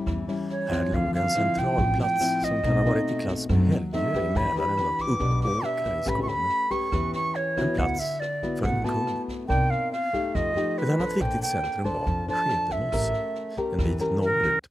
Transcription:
Already playing: nylon-string guitar G3 C#4 E4
0.06 upright bass E2, nylon-string guitar E3, kick, cross-stick, snare
0.28 nylon-string guitar G3 C#4 E4, snare
0.50 flute C#5, snare
0.71 nylon-string guitar F3 C4, kick, cross-stick, snare
0.92 upright bass D2, nylon-string guitar D3, flute F5, kick, snare
1.14 flute F5, snare
1.35 nylon-string guitar F3 C4 E4, cross-stick, snare
1.57 flute G5, kick, snare
1.78 upright bass A1, nylon-string guitar A2, kick, snare
2.00 flute G5, snare
2.21 nylon-string guitar F3 C4 E4, cross-stick, snare
2.42 flute D#5, kick, snare
2.63 upright bass B1, nylon-string guitar B2 A3 C4 D#4, kick, cross-stick, snare
2.85 nylon-string guitar A3 C4 D#4, snare
3.07 snare
3.28 kick, snare
3.49 upright bass F#2, nylon-string guitar F#3 A3 C4 D#4, kick, cross-stick, snare
3.71 snare
3.93 nylon-string guitar A3 C4 D#4, flute E5, snare
4.14 nylon-string guitar D4 G4 B4, kick, cross-stick, snare
4.35 upright bass E2, nylon-string guitar E3, flute B5, kick, snare
4.56 nylon-string guitar D4 G4 B4, flute B5, snare
4.77 nylon-string guitar D4 G4 B4, cross-stick, snare
4.98 flute D6, kick, snare
5.20 upright bass B1, nylon-string guitar B2 D4 G4 B4, kick, snare
5.42 flute D6, snare
5.63 nylon-string guitar D4 G4 B4, flute E5, cross-stick, snare
5.85 kick, snare
6.06 upright bass A1, nylon-string guitar A3 C#4 G4 B4, flute B5, kick, cross-stick, snare
6.23 flute C#6
6.28 flute B5, snare
6.49 snare
6.70 nylon-string guitar C#4 G4 B4, flute C#6, kick, snare
6.92 upright bass E2, nylon-string guitar E3 C#4 G4 B4, kick, cross-stick, snare
7.13 flute C#6, snare
7.35 flute C#5, snare
7.57 nylon-string guitar B3 E4 F#4, kick, cross-stick, snare
7.78 upright bass D2, nylon-string guitar D3, flute F#5, kick, snare
7.99 flute E5, snare
8.20 flute D5, cross-stick, snare
8.42 nylon-string guitar B3 E4 F#4, kick, snare
8.63 upright bass A1, nylon-string guitar A3, flute F#5, kick, snare
8.84 nylon-string guitar B3 E4 F#4, flute A5, snare
9.07 cross-stick, snare
9.28 kick, snare
9.48 upright bass C2, nylon-string guitar C4 D#4 A#4 D5, flute G5, kick, cross-stick, snare
9.70 flute F5, snare
9.92 flute F5, snare
10.13 nylon-string guitar A3 D#4 G4, kick, snare
10.35 upright bass F2, nylon-string guitar F3, flute D#5, kick, cross-stick, snare
10.55 nylon-string guitar A3 D#4 G4, snare
10.78 flute B4, snare
10.99 nylon-string guitar D4 A4 C5, kick, cross-stick, snare
11.21 upright bass A#1, nylon-string guitar A#3, flute G5, kick, snare
11.42 flute G5, snare
11.64 cross-stick, snare
11.84 nylon-string guitar D4 A4 C5, flute A5, kick, snare
12.07 upright bass F2, nylon-string guitar F3, kick, snare
12.28 nylon-string guitar D4 A4 C5, flute A5, snare
12.49 cross-stick, snare
12.70 flute E5, kick, snare
12.92 upright bass A1, nylon-string guitar A3 C#4 G4 A#4, kick, cross-stick, snare
13.14 snare
13.36 snare
13.57 nylon-string guitar C#4 G4 A#4, kick, snare
13.79 upright bass E2, nylon-string guitar E3, kick, cross-stick, snare
14.00 nylon-string guitar C#4 G4 A#4, snare
14.21 flute A#4, snare
14.43 kick, cross-stick, snare

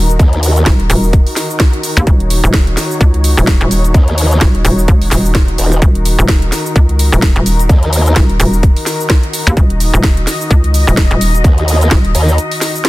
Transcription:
Already playing: fm bass D#1, string section D#3 D#4 F#4 A#4
0.10 closed hi-hat, shaker
0.19 wobble bass D#2, kick, closed hi-hat, shaker
0.33 closed hi-hat
0.43 open hi-hat, shaker
0.56 closed hi-hat, shaker
0.66 fm bass D#1, kick, snare, closed hi-hat, shaker
0.80 closed hi-hat
0.90 fm bass D#1, open hi-hat, shaker
1.04 shaker
1.13 kick, closed hi-hat, shaker
1.27 open hi-hat
1.36 snare, open hi-hat, shaker
1.50 shaker
1.60 kick, snare, closed hi-hat, shaker
1.73 closed hi-hat
1.83 open hi-hat, shaker
1.97 fm bass D#2, shaker
2.07 fm bass D#1, string section C#5, kick, closed hi-hat, shaker
2.20 closed hi-hat
2.30 open hi-hat, shaker
2.44 fm bass D#1, closed hi-hat, shaker
2.54 kick, snare, closed hi-hat, shaker
2.67 closed hi-hat
2.77 snare, open hi-hat, shaker
2.91 shaker
3.01 fm bass C#2, kick, closed hi-hat, shaker
3.14 closed hi-hat
3.24 open hi-hat, shaker
3.37 fm bass D#1, shaker
3.47 kick, snare, closed hi-hat, shaker
3.61 fm bass D#1, closed hi-hat
3.71 open hi-hat, shaker
3.84 closed hi-hat, shaker
3.94 wobble bass D#2, kick, closed hi-hat, shaker
4.08 closed hi-hat
4.18 open hi-hat, shaker
4.31 closed hi-hat, shaker
4.41 fm bass D#1, kick, snare, closed hi-hat, shaker
4.55 closed hi-hat
4.65 fm bass D#1, open hi-hat, shaker
4.79 shaker
4.88 fm bass E1, kick, closed hi-hat, shaker
5.02 open hi-hat
5.11 fm bass D#1, snare, open hi-hat, shaker
5.25 shaker
5.35 kick, snare, closed hi-hat, shaker
5.48 closed hi-hat
5.58 wobble bass D#1, open hi-hat, shaker
5.72 closed hi-hat, shaker
5.82 fm bass D#1, string section A#4, kick, closed hi-hat, shaker
5.95 closed hi-hat
6.05 open hi-hat, shaker
6.19 fm bass D#1, closed hi-hat, shaker
6.28 kick, snare, closed hi-hat, shaker
6.42 closed hi-hat
6.52 snare, open hi-hat, shaker
6.66 shaker
6.76 fm bass C#2, kick, closed hi-hat, shaker
6.89 closed hi-hat
6.99 open hi-hat, shaker
7.12 fm bass D#1, shaker
7.22 kick, snare, closed hi-hat, shaker
7.36 fm bass D#1, closed hi-hat
7.46 open hi-hat, shaker
7.59 closed hi-hat, shaker
7.69 wobble bass D#2, kick, closed hi-hat, shaker
7.83 closed hi-hat
7.93 open hi-hat, shaker
8.06 closed hi-hat, shaker
8.16 fm bass D#1, kick, snare, closed hi-hat, shaker
8.30 closed hi-hat
8.40 fm bass D#1, open hi-hat, shaker
8.53 shaker
8.63 kick, closed hi-hat, shaker
8.77 open hi-hat
8.86 snare, open hi-hat, shaker
9.00 shaker
9.10 kick, snare, closed hi-hat, shaker
9.23 closed hi-hat
9.33 open hi-hat, shaker
9.47 fm bass D#2, shaker
9.57 fm bass D#1, string section D#5, kick, closed hi-hat, shaker
9.70 closed hi-hat
9.80 open hi-hat, shaker
9.94 fm bass D#1, closed hi-hat, shaker
10.03 kick, snare, closed hi-hat, shaker
10.17 closed hi-hat
10.27 snare, open hi-hat, shaker
10.41 shaker
10.51 fm bass C#2, kick, closed hi-hat, shaker
10.64 closed hi-hat
10.74 open hi-hat, shaker
10.87 fm bass D#1, shaker
10.97 kick, snare, closed hi-hat, shaker
11.11 fm bass D#1, closed hi-hat
11.21 open hi-hat, shaker
11.35 closed hi-hat, shaker
11.44 wobble bass D#2, kick, closed hi-hat, shaker
11.58 closed hi-hat
11.68 open hi-hat, shaker
11.81 closed hi-hat, shaker
11.91 fm bass D#1, kick, snare, closed hi-hat, shaker
12.05 closed hi-hat
12.15 wobble bass D#2, open hi-hat, shaker
12.29 shaker
12.38 closed hi-hat, shaker
12.52 open hi-hat
12.61 snare, open hi-hat, shaker
12.75 shaker
12.85 snare, closed hi-hat, shaker

